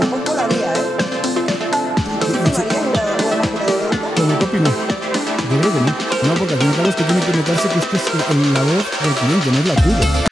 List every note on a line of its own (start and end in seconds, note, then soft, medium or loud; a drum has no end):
0.00 0.08 C4 loud
0.00 0.36 C4 medium
0.00 0.36 F4 medium
0.00 0.52 A4 medium
0.00 0.36 A4 medium
0.00 0.36 D5 medium
0.00 snare medium
0.00 closed hi-hat medium
0.00 riser medium
0.26 0.45 D2 medium
0.26 0.36 D4 medium
0.26 closed hi-hat medium
0.26 open hi-hat loud
0.39 0.55 C4 medium
0.39 0.55 F4 medium
0.39 0.55 A4 medium
0.39 0.55 D5 loud
0.49 0.60 F4 medium
0.49 1.00 C5 medium
0.49 snare medium
0.49 snare loud
0.49 closed hi-hat medium
0.75 0.94 C2 loud
0.75 1.09 C4 medium
0.75 1.09 F4 medium
0.75 0.84 A4 medium
0.75 1.09 A4 medium
0.75 1.09 C5 loud
0.75 closed hi-hat medium
0.75 open hi-hat medium
0.98 1.06 C5 loud
0.98 1.68 D5 medium
0.98 snare medium
0.98 closed hi-hat medium
1.12 1.33 C4 medium
1.12 1.33 F4 medium
1.12 1.33 A4 medium
1.12 1.33 C5 loud
1.12 snare soft
1.24 1.43 D2 loud
1.24 1.30 C4 medium
1.24 closed hi-hat medium
1.24 open hi-hat loud
1.36 1.47 C4 medium
1.36 1.42 F4 medium
1.36 1.47 F4 medium
1.36 1.47 A4 medium
1.36 1.47 E5 loud
1.48 1.52 D5 medium
1.48 snare medium
1.48 snare loud
1.48 closed hi-hat medium
1.61 1.94 C4 loud
1.61 1.94 F4 medium
1.61 1.94 A4 medium
1.61 1.94 E5 loud
1.73 1.92 D2 loud
1.73 1.76 D4 loud
1.73 snare soft
1.73 closed hi-hat medium
1.73 open hi-hat medium
1.97 2.31 A3 medium
1.97 2.03 D4 loud
1.97 2.31 E4 medium
1.97 2.31 G4 medium
1.97 2.31 D5 loud
1.97 kick loud
1.97 snare medium
1.97 closed hi-hat medium
2.10 closed hi-hat soft
2.20 2.40 A1 medium
2.20 2.28 A4 medium
2.20 2.46 C5 medium
2.20 snare medium
2.20 closed hi-hat medium
2.20 open hi-hat loud
2.34 2.51 A3 medium
2.34 2.51 E4 medium
2.34 2.51 G4 medium
2.34 2.51 D5 loud
2.44 2.55 G4 medium
2.44 2.95 E5 loud
2.44 kick loud
2.44 snare loud
2.44 snare medium
2.44 closed hi-hat medium
2.70 2.89 G1 loud
2.70 3.04 A3 medium
2.70 3.04 E4 medium
2.70 3.04 G4 medium
2.70 2.80 A4 medium
2.70 3.04 C5 loud
2.70 snare medium
2.70 open hi-hat medium
2.93 3.44 D5 loud
2.93 3.01 D5 loud
2.93 kick loud
2.93 snare medium
2.93 closed hi-hat medium
3.07 3.29 A3 medium
3.07 3.29 E4 medium
3.07 3.29 G4 medium
3.07 3.29 C5 loud
3.19 3.38 A1 medium
3.19 3.28 D4 medium
3.19 snare medium
3.19 closed hi-hat medium
3.19 open hi-hat loud
3.31 3.42 A3 loud
3.31 3.42 E4 medium
3.31 3.42 G4 medium
3.31 3.42 E5 loud
3.42 3.53 E4 medium
3.42 3.48 C5 medium
3.42 kick loud
3.42 snare loud
3.42 snare medium
3.42 closed hi-hat medium
3.56 3.89 A3 loud
3.56 3.89 E4 medium
3.56 3.89 G4 medium
3.56 3.89 E5 loud
3.56 closed hi-hat soft
3.66 3.87 A1 medium
3.66 3.77 G4 medium
3.66 3.92 A#4 medium
3.66 snare medium
3.66 closed hi-hat medium
3.66 open hi-hat medium
3.91 4.26 A3 medium
3.91 3.98 D4 loud
3.91 4.26 E4 medium
3.91 4.26 G4 medium
3.91 4.37 A4 medium
3.91 4.26 D5 loud
3.91 kick loud
3.91 snare medium
3.91 closed hi-hat medium
4.17 4.36 A1 medium
4.17 4.23 A4 medium
4.17 snare medium
4.17 closed hi-hat medium
4.17 open hi-hat loud
4.29 4.46 A3 medium
4.29 4.46 E4 medium
4.29 4.46 G4 medium
4.29 4.46 D5 loud
4.40 4.50 G4 medium
4.40 4.91 C5 medium
4.40 kick loud
4.40 snare loud
4.40 snare medium
4.40 closed hi-hat medium
4.65 4.84 G1 loud
4.65 4.99 A3 medium
4.65 4.99 E4 medium
4.65 4.99 G4 medium
4.65 4.75 A4 medium
4.65 4.99 C5 loud
4.65 snare medium
4.65 closed hi-hat medium
4.65 open hi-hat medium
4.88 5.58 D5 medium
4.88 4.96 D5 loud
4.88 kick loud
4.88 snare medium
4.88 closed hi-hat medium
5.02 5.24 A3 medium
5.02 5.24 E4 medium
5.02 5.24 G4 medium
5.02 5.24 C5 loud
5.02 snare soft
5.14 5.33 A1 medium
5.14 5.24 D4 medium
5.14 snare soft
5.14 snare medium
5.14 closed hi-hat medium
5.14 open hi-hat loud
5.27 5.37 A3 loud
5.27 5.37 E4 medium
5.27 5.37 G4 medium
5.27 5.37 E5 loud
5.39 5.48 E4 medium
5.39 kick loud
5.39 snare loud
5.39 snare medium
5.39 closed hi-hat medium
5.51 5.84 A3 loud
5.51 5.84 E4 medium
5.51 5.84 G4 medium
5.51 5.84 E5 loud
5.63 5.82 A1 medium
5.63 5.72 G4 medium
5.63 snare soft
5.63 snare medium
5.63 closed hi-hat medium
5.63 open hi-hat medium
5.87 6.21 A#3 medium
5.87 5.94 C4 loud
5.87 6.21 E4 medium
5.87 6.21 G4 medium
5.87 6.21 C5 loud
5.87 kick loud
5.87 snare medium
5.87 closed hi-hat medium
6.00 snare medium
6.00 closed hi-hat soft
6.10 6.31 C2 loud
6.10 6.18 A#4 medium
6.10 6.56 C5 loud
6.10 snare medium
6.10 closed hi-hat medium
6.10 open hi-hat loud
6.24 6.41 A#3 medium
6.24 6.41 E4 medium
6.24 6.41 G4 medium
6.24 6.41 C5 loud
6.24 snare medium
6.36 6.46 G4 medium
6.36 kick loud
6.36 snare loud
6.36 closed hi-hat medium
6.49 snare medium
6.60 6.79 A#1 loud
6.60 6.94 A#3 medium
6.60 6.94 E4 medium
6.60 6.94 G4 medium
6.60 6.70 A#4 medium
6.60 6.94 A#4 loud
6.60 snare medium
6.60 open hi-hat medium
6.73 snare medium
6.83 6.91 C5 loud
6.83 7.18 E5 loud
6.83 kick loud
6.83 snare medium
6.83 closed hi-hat medium
6.97 7.19 A#3 medium
6.97 7.19 E4 medium
6.97 7.19 G4 medium
6.97 7.19 A#4 loud
6.97 snare medium
7.09 7.28 C2 medium
7.09 7.19 C4 medium
7.09 snare medium
7.09 closed hi-hat medium
7.09 open hi-hat loud
7.16 7.47 D5 loud
7.22 7.32 A#3 loud
7.22 7.32 E4 medium
7.22 7.32 G4 medium
7.22 7.32 D5 loud
7.22 snare medium
7.34 7.43 E4 medium
7.34 kick loud
7.34 snare medium
7.34 snare loud
7.34 closed hi-hat medium
7.46 7.80 A#3 loud
7.46 7.80 E4 medium
7.46 7.80 G4 medium
7.46 7.80 D5 loud
7.46 snare medium
7.46 closed hi-hat soft
7.57 7.77 C2 medium
7.57 7.67 G4 medium
7.57 9.24 E5 loud
7.57 snare loud
7.57 closed hi-hat medium
7.57 open hi-hat medium
7.70 snare medium
7.82 8.16 A#3 medium
7.82 7.89 C4 loud
7.82 8.16 E4 medium
7.82 8.16 G4 medium
7.82 8.16 C5 loud
7.82 kick loud
7.82 snare loud
7.82 closed hi-hat medium
7.95 snare medium
8.07 8.26 C2 loud
8.07 8.13 A#4 medium
8.07 snare loud
8.07 closed hi-hat medium
8.07 open hi-hat loud
8.19 8.36 A#3 medium
8.19 8.36 E4 medium
8.19 8.36 G4 medium
8.19 8.36 C5 loud
8.19 snare medium
8.31 8.41 G4 medium
8.31 kick loud
8.31 snare loud
8.31 closed hi-hat medium
8.44 snare medium
8.55 8.74 A#1 loud
8.55 8.89 A#3 medium
8.55 8.89 E4 medium
8.55 8.89 G4 medium
8.55 8.65 A#4 medium
8.55 8.89 A#4 loud
8.55 snare loud
8.55 closed hi-hat medium
8.55 open hi-hat medium
8.68 snare medium
8.80 8.86 C5 loud
8.80 kick loud
8.80 snare loud
8.80 closed hi-hat medium
8.92 9.14 A#3 medium
8.92 9.14 E4 medium
8.92 9.14 G4 medium
8.92 9.14 A#4 loud
8.92 snare soft
8.92 snare loud
9.04 9.23 C2 medium
9.04 9.14 G4 medium
9.04 snare loud
9.04 snare soft
9.04 closed hi-hat medium
9.04 open hi-hat loud
9.17 9.27 A#3 loud
9.17 9.27 E4 medium
9.17 9.27 G4 medium
9.17 9.27 E5 loud
9.17 snare medium
9.29 snare medium
9.41 snare medium
9.53 snare medium
9.66 snare medium
9.76 10.11 C4 medium
9.76 9.84 C4 loud
9.76 10.11 F4 medium
9.76 10.11 A4 medium
9.76 10.11 D5 loud
9.76 10.24 F5 loud
9.76 10.27 F5 loud
9.76 kick loud
9.76 closed hi-hat medium
9.76 crash loud
9.76 tambourine soft
9.76 impact medium
9.90 closed hi-hat soft
9.90 tambourine soft
10.02 10.21 D2 loud
10.02 10.08 A4 medium
10.02 closed hi-hat medium
10.02 open hi-hat loud
10.02 tambourine medium
10.14 10.28 C4 medium
10.14 10.28 F4 medium
10.14 10.28 A4 medium
10.14 10.28 D5 loud
10.14 tambourine soft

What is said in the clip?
tampoco lo haría, ¿eh? ¿Tú, firmarías una, página de venta? Como copy no, yo creo que no. No, porque al fin y al cabo es que tiene que notarse que es que es la, voz del cliente, no es la tuya.